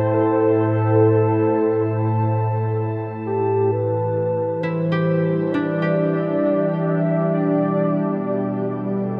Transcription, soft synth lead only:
0.00 0.14 C5 loud
0.13 2.84 A4 loud
3.26 3.72 G4 medium
3.71 4.62 B4 medium
4.60 5.53 C5 medium
5.51 6.91 D5 loud
6.89 7.33 E5 loud
7.34 8.67 D5 loud

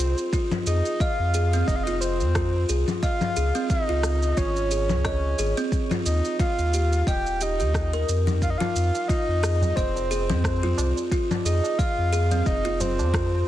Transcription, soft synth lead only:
0.00 0.18 C5 medium
0.66 1.02 D#5 loud
1.01 1.67 F5 loud
1.67 1.77 D#5 loud
1.76 1.85 F5 medium
1.83 2.00 D#5 loud
2.01 2.65 C5 medium
3.02 3.66 F5 loud
3.70 4.39 D#5 loud
4.37 5.05 C#5 loud
5.06 5.54 C#5 medium
6.05 6.37 D#5 medium
6.40 7.03 F5 loud
7.08 7.44 G5 loud
7.42 8.09 D#5 medium
8.42 8.52 F5 loud
8.50 8.59 D#5 medium
8.58 9.08 F5 loud
9.08 9.77 D#5 loud
9.76 10.43 C5 loud
10.44 10.93 C5 medium
11.45 11.80 D#5 loud
11.78 12.46 F5 loud
12.47 12.82 D#5 loud
12.81 13.47 C5 medium

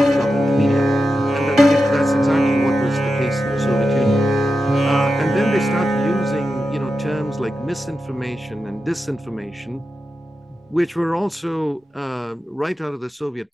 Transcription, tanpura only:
0.00 3.44 C#2 medium
0.00 0.57 G#2 medium
0.00 1.19 C#3 medium
0.57 1.56 G#2 medium
1.19 2.21 C#3 medium
1.56 4.06 G#2 medium
2.21 2.82 C#3 medium
2.82 4.67 C#3 medium
3.45 10.60 C#2 medium
4.06 11.21 G#2 medium
4.68 5.28 C#3 medium
5.28 12.43 C#3 medium

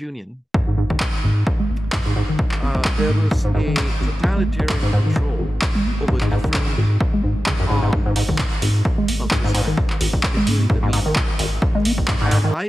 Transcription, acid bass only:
0.54 0.62 G#2 medium
0.67 0.76 G#2 loud
0.77 0.85 G#2 loud
0.90 1.02 D#3 medium
1.01 1.05 G#2 medium
1.24 1.31 G#1 medium
1.59 1.71 G#3 medium
1.70 1.77 B3 medium
1.93 2.00 G#2 medium
2.06 2.14 G#2 loud
2.16 2.23 G#2 loud
2.29 2.41 D#3 medium
2.39 2.43 G#2 medium
2.62 2.69 G#1 medium
2.98 3.10 G#3 medium
3.08 3.15 B3 medium
3.31 3.38 G#2 medium
3.44 3.53 G#2 loud
3.54 3.62 G#2 loud
3.67 3.79 D#3 medium
3.77 3.82 G#2 medium
4.01 4.08 G#1 medium
4.36 4.48 G#3 medium
4.47 4.54 B3 medium
4.70 4.77 G#2 medium
4.83 4.91 G#2 loud
4.93 5.00 G#2 loud
5.06 5.18 D#3 medium
5.16 5.20 G#2 medium
5.39 5.46 G#1 medium
5.75 5.87 G#3 medium
5.85 5.92 B3 medium
6.08 6.15 G#2 medium
6.21 6.30 G#2 loud
6.31 6.38 G#2 loud
6.44 6.56 D#3 medium
6.55 6.59 G#2 medium
6.78 6.85 G#1 medium
7.13 7.22 G#3 medium
7.24 7.34 G#2 medium
7.47 7.54 C#3 medium
7.59 7.65 F#2 medium
7.70 7.80 G#2 loud
7.83 7.91 G#2 loud
7.93 8.00 G#2 medium
8.06 8.14 G#2 loud
8.16 8.23 G#2 medium
8.29 8.40 D#3 medium
8.39 8.43 G#2 medium
8.62 8.69 G#1 medium
8.98 9.10 G#3 medium
9.08 9.15 B3 medium
9.31 9.38 G#2 medium
9.44 9.53 G#2 loud
9.54 9.61 G#2 loud
9.67 9.79 D#3 medium
9.77 9.82 G#2 medium
10.00 10.08 G#1 medium
10.36 10.48 G#3 medium
10.47 10.54 B3 medium
10.70 10.77 G#2 medium
10.83 10.91 G#2 loud
10.93 11.00 G#2 loud
11.06 11.17 D#3 medium
11.16 11.20 G#2 medium
11.39 11.46 G#1 medium
11.75 11.87 G#3 medium
11.85 11.92 B3 medium
12.08 12.15 G#2 medium
12.21 12.30 G#2 loud
12.31 12.38 G#2 loud
12.44 12.54 D#3 medium

